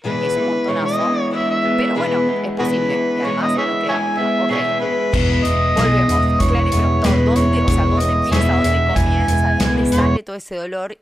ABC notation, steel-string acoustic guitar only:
X:1
M:4/4
L:1/8
Q:1/4=94
K:E
V:1 name="Steel-string acoustic guitar" clef=bass
[E,,B,,E,G,B,E] [E,G,B,E] [E,,B,,E,G,B,E] [E,G,B,E] [E,G,B,E] [E,G,B,E] [E,,B,,E,G,B,E] [E,G,B,E] | [E,,B,,E,G,B,E] [E,G,B,E] [E,,B,,E,G,B,E] [E,G,B,E] [E,G,B,E] [E,G,B,E] [E,,B,,E,G,B,E] [E,G,B,E] | [E,,B,,E,G,B,E] [E,G,B,E] [E,,B,,E,G,B,E] [E,G,B,E] [E,G,B,E] [E,G,B,E] [E,,B,,E,G,B,E] [E,G,B,E] | [E,,B,,E,G,B,E] [E,G,B,E] [E,,B,,E,G,B,E] [E,G,B,E] [E,G,B,E] [E,G,B,E] [E,,B,,E,G,B,E] [E,G,B,E] |]